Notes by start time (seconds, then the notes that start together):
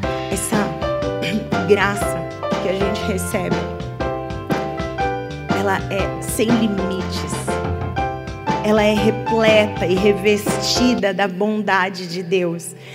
0.03 C2 E4 G4 C5, kick, crash
0.32 G1, kick, closed hi-hat
0.52 D2 E4 G4 C5, snare, closed hi-hat
0.82 C2 D5, kick, closed hi-hat
1.02 B1 D4 G4 B4, kick, closed hi-hat
1.32 D2, closed hi-hat
1.51 G2 D4 G4 B4 F5, snare, closed hi-hat
1.81 B1, kick, open hi-hat
1.93 F5, snare
2.01 C2 E4 G4 C5 E5, kick, closed hi-hat
2.30 G1, closed hi-hat
2.43 D5
2.51 C2 E4 G4 C5, snare, closed hi-hat
2.67 snare
2.80 F1 F4 A4 C5 E5, kick, closed hi-hat
3.01 F2 F5, closed hi-hat
3.31 C2, closed hi-hat
3.50 E2 F4 A4 B4, snare, closed hi-hat
3.58 C5
3.80 B1, kick, closed hi-hat
3.99 C2 E4 G4 C5, kick, closed hi-hat
4.30 G1, kick, closed hi-hat
4.50 D2 E4 G4 C5, snare, closed hi-hat
4.77 C2 E5, kick, closed hi-hat
4.98 B1 D4 G4 B4 G5, kick, closed hi-hat
5.29 D2, closed hi-hat
5.49 G2 D4 G4 B4 F5, snare, closed hi-hat
5.79 B1, kick, closed hi-hat
5.98 C2 E4 G4 C5 E5, kick, closed hi-hat
6.28 G1, kick, closed hi-hat
6.48 C2 E4 G4 C5 F5, snare, closed hi-hat
6.78 F1 F4 A4 C5, kick, closed hi-hat
6.99 F2, snare
7.16 snare
7.28 C2
7.32 snare
7.47 E2 F4 A4 C5, snare
7.64 floor tom
7.78 B1, floor tom
7.96 C2 E4 G4 C5 G5, kick, closed hi-hat
8.27 G1, kick, closed hi-hat
8.46 D2 D4 G4 C5 A5, snare, closed hi-hat
8.52 E4
8.77 C2, kick, closed hi-hat
8.96 B1 D4 G4 B4 G5, kick, closed hi-hat
9.26 D2 A5, closed hi-hat
9.39 snare
9.46 G2 D4 G4 B4, snare, closed hi-hat
9.68 A5
9.76 B1 G5, kick, closed hi-hat
9.88 snare
9.96 C2 E4 G4 C5, kick, closed hi-hat
10.27 G1, closed hi-hat
10.46 C2 E4 G4 C5, snare, closed hi-hat
10.63 snare
10.75 F1 F4 A4 C5, kick, closed hi-hat
10.97 F2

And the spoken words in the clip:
Essa graça que a gente recebe, ela é sem limites ela é repleta e revestida da bondade de Deus.